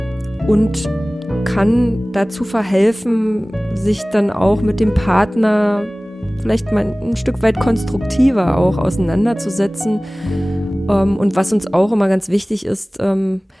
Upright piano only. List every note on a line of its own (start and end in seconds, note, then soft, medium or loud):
0.00 0.37 C#5 loud
0.39 0.86 E5 loud
0.85 1.31 D5 medium
1.29 3.14 B4 loud
3.08 3.55 A4 medium
3.53 3.99 C#5 medium
3.98 4.67 D#5 loud
4.82 4.87 A#4 medium
4.87 5.73 B4 loud
5.77 6.69 C#5 medium
6.66 7.59 D#5 loud
7.57 7.67 F#5 loud
8.01 9.26 D#5 loud
9.30 9.35 D#5 medium
9.36 9.82 C#5 medium
9.81 11.55 F#5 medium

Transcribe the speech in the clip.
und kann dazu verhelfen, sich dann auch mit dem Partner vielleicht mal ein Stück weit konstruktiver auch auseinanderzusetzen. Ähm, und was uns auch immer ganz wichtig ist, ähm,